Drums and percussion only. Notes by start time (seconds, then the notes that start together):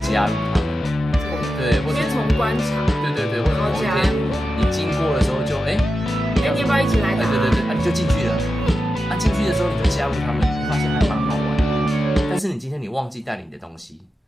0.26 closed hi-hat
0.55 kick, snare
0.85 closed hi-hat
1.14 kick
1.43 closed hi-hat
1.72 kick, snare
2.02 snare, closed hi-hat
2.30 kick
2.59 closed hi-hat
2.88 kick, snare
3.17 closed hi-hat
3.46 kick
3.75 closed hi-hat
4.03 kick, snare
4.33 closed hi-hat
4.63 kick
4.92 closed hi-hat
5.21 kick, snare
5.50 closed hi-hat
5.79 kick
6.08 closed hi-hat
6.36 kick, snare
6.66 snare, closed hi-hat
6.94 kick
7.23 closed hi-hat
7.52 kick, snare
7.80 closed hi-hat
8.10 kick
8.40 closed hi-hat
8.68 kick, snare
8.96 closed hi-hat
9.26 kick
9.56 closed hi-hat
9.84 kick, snare
10.13 closed hi-hat
10.43 kick
10.72 closed hi-hat
11.01 kick, snare
11.30 closed hi-hat
11.59 kick
11.87 closed hi-hat
12.16 kick, snare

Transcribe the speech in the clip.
加入他们，对对或者先从观察，对对对，或者某一天你经过的时候就哎，哎你要不要一起来打哎对对对，啊，你就进去了。啊，进去的时候你就加入他们，哎，发现还蛮好玩的。但是你今天你忘记带你的东西，